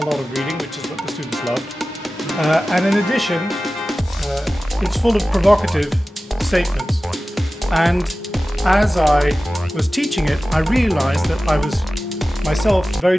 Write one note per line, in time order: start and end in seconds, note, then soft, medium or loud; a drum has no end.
0.00 2.98 G#3 medium
0.00 2.98 G4 medium
0.00 2.98 F5 medium
0.00 closed hi-hat medium
0.00 riser medium
0.00 high woodblock medium
0.11 kick loud
0.11 snare medium
0.11 closed hi-hat medium
0.36 0.54 G#3 medium
0.36 0.54 F4 medium
0.36 0.54 G4 medium
0.36 0.54 C5 medium
0.36 snare medium
0.36 open hi-hat loud
0.50 closed hi-hat medium
0.60 kick loud
0.60 snare medium
0.60 closed hi-hat medium
0.84 snare medium
0.84 open hi-hat medium
0.99 closed hi-hat medium
0.99 high woodblock medium
1.08 kick loud
1.08 snare medium
1.08 closed hi-hat medium
1.23 closed hi-hat soft
1.32 1.51 G#3 medium
1.32 1.51 F4 medium
1.32 1.51 G4 medium
1.32 1.51 C5 medium
1.32 snare medium
1.32 open hi-hat loud
1.47 closed hi-hat soft
1.57 kick loud
1.57 snare medium
1.57 closed hi-hat medium
1.71 closed hi-hat soft
1.81 snare medium
1.81 open hi-hat medium
1.81 high woodblock medium
1.95 closed hi-hat medium
2.05 kick loud
2.05 snare medium
2.05 closed hi-hat medium
2.19 snare medium
2.29 2.48 G#3 medium
2.29 2.48 F4 medium
2.29 2.48 G4 medium
2.29 2.48 C5 medium
2.29 snare loud
2.29 open hi-hat loud
2.44 snare medium
2.44 closed hi-hat medium
2.53 kick loud
2.53 snare loud
2.53 closed hi-hat medium
2.68 snare medium
2.78 2.96 G#3 medium
2.78 2.96 F4 medium
2.78 2.96 G4 medium
2.78 2.96 C5 medium
2.78 kick medium
2.78 snare loud
2.78 open hi-hat medium
2.92 snare medium
2.92 closed hi-hat soft
2.92 high woodblock medium
3.02 3.21 G#3 medium
3.02 3.21 F4 medium
3.02 3.21 G4 medium
3.02 3.21 C5 medium
3.26 3.45 G#3 medium
3.26 3.45 F4 medium
3.26 3.45 G4 medium
3.26 3.45 C5 medium
3.50 3.69 G#3 medium
3.50 3.69 F4 medium
3.50 3.69 G4 medium
3.50 3.69 C5 medium
3.50 snare medium
3.65 snare medium
3.74 3.93 G#3 medium
3.74 3.93 F4 medium
3.74 3.93 G4 medium
3.74 3.93 C5 medium
3.89 snare medium
3.99 4.21 F1 loud
3.99 13.00 G#3 medium
3.99 13.00 F4 medium
3.99 11.72 G#4 medium
3.99 kick loud
3.99 crash loud
3.99 sub drop medium
3.99 maracas medium
4.13 closed hi-hat medium
4.23 open hi-hat loud
4.23 maracas medium
4.36 closed hi-hat medium
4.36 maracas soft
4.47 4.70 D#1 loud
4.47 kick loud
4.47 snare loud
4.47 maracas medium
4.62 closed hi-hat medium
4.62 maracas soft
4.70 4.94 G#1 loud
4.70 open hi-hat loud
4.70 maracas loud
4.86 closed hi-hat medium
4.86 high woodblock medium
4.86 maracas soft
4.95 5.18 G#1 medium
4.95 kick loud
4.95 maracas medium
5.10 closed hi-hat soft
5.10 maracas soft
5.20 5.56 G#1 loud
5.20 open hi-hat loud
5.20 maracas medium
5.34 closed hi-hat medium
5.34 maracas soft
5.44 kick loud
5.44 snare loud
5.44 maracas medium
5.58 5.80 F2 medium
5.58 closed hi-hat soft
5.58 maracas soft
5.68 open hi-hat loud
5.68 high woodblock medium
5.68 maracas loud
5.83 closed hi-hat medium
5.83 maracas soft
5.92 kick loud
5.92 maracas medium
6.07 closed hi-hat medium
6.16 open hi-hat loud
6.16 maracas medium
6.31 6.77 F1 loud
6.31 closed hi-hat medium
6.31 maracas soft
6.41 kick loud
6.41 snare loud
6.41 maracas medium
6.54 closed hi-hat medium
6.54 maracas soft
6.65 open hi-hat loud
6.65 maracas medium
6.79 closed hi-hat medium
6.79 high woodblock medium
6.79 maracas soft
6.89 kick loud
6.89 maracas medium
7.03 7.12 F2 loud
7.03 closed hi-hat soft
7.03 maracas soft
7.13 snare medium
7.13 open hi-hat loud
7.13 maracas loud
7.28 closed hi-hat medium
7.28 maracas soft
7.37 kick loud
7.37 snare loud
7.37 maracas medium
7.51 closed hi-hat soft
7.51 maracas soft
7.62 7.74 F1 medium
7.62 open hi-hat loud
7.62 maracas loud
7.76 closed hi-hat medium
7.76 high woodblock medium
7.76 maracas soft
7.86 8.08 F1 loud
7.86 kick loud
7.86 maracas medium
8.00 closed hi-hat medium
8.10 open hi-hat loud
8.10 maracas loud
8.24 closed hi-hat medium
8.24 maracas soft
8.34 8.57 D#1 loud
8.34 kick loud
8.34 snare loud
8.34 maracas medium
8.48 closed hi-hat soft
8.48 maracas soft
8.58 8.81 G#1 loud
8.58 open hi-hat loud
8.58 maracas medium
8.73 closed hi-hat medium
8.73 high woodblock medium
8.73 maracas soft
8.82 9.05 G#1 loud
8.82 kick loud
8.82 maracas medium
8.96 closed hi-hat soft
8.96 maracas soft
9.06 9.43 G#1 loud
9.06 open hi-hat loud
9.06 maracas loud
9.21 closed hi-hat medium
9.21 maracas soft
9.31 kick loud
9.31 snare loud
9.31 maracas medium
9.45 9.67 F2 medium
9.45 closed hi-hat soft
9.45 maracas soft
9.55 open hi-hat loud
9.55 high woodblock medium
9.55 maracas loud
9.69 closed hi-hat medium
9.69 maracas soft
9.79 kick loud
9.79 maracas soft
9.94 closed hi-hat medium
9.94 maracas soft
10.03 open hi-hat loud
10.03 maracas medium
10.18 10.64 F1 medium
10.18 closed hi-hat medium
10.18 maracas soft
10.27 kick loud
10.27 snare loud
10.27 maracas medium
10.42 closed hi-hat soft
10.42 maracas soft
10.52 kick medium
10.52 open hi-hat loud
10.52 maracas loud
10.66 10.88 G1 medium
10.66 closed hi-hat medium
10.66 high woodblock medium
10.66 maracas soft
10.76 kick loud
10.76 maracas medium
10.90 11.23 F2 loud
10.90 closed hi-hat soft
10.90 maracas soft
11.00 snare medium
11.00 open hi-hat loud
11.00 maracas loud
11.14 closed hi-hat medium
11.14 maracas soft
11.24 11.61 G#1 loud
11.24 kick loud
11.24 snare loud
11.24 maracas medium
11.39 closed hi-hat soft
11.39 maracas soft
11.48 open hi-hat loud
11.48 maracas medium
11.63 closed hi-hat medium
11.63 high woodblock medium
11.63 maracas soft
11.73 11.95 F1 loud
11.73 13.00 G4 medium
11.73 kick loud
11.73 maracas medium
11.87 closed hi-hat soft
11.97 open hi-hat loud
11.97 maracas medium
12.11 closed hi-hat medium
12.11 maracas soft
12.21 12.44 D#1 loud
12.21 kick loud
12.21 snare loud
12.21 maracas medium
12.36 closed hi-hat soft
12.36 maracas soft
12.45 12.68 G#1 loud
12.45 open hi-hat loud
12.45 maracas medium
12.60 closed hi-hat medium
12.60 high woodblock medium
12.60 maracas soft
12.69 12.92 G#1 loud
12.69 kick loud
12.69 maracas medium
12.84 closed hi-hat soft
12.84 maracas soft
12.93 13.00 G#1 loud
12.93 open hi-hat loud
12.93 maracas loud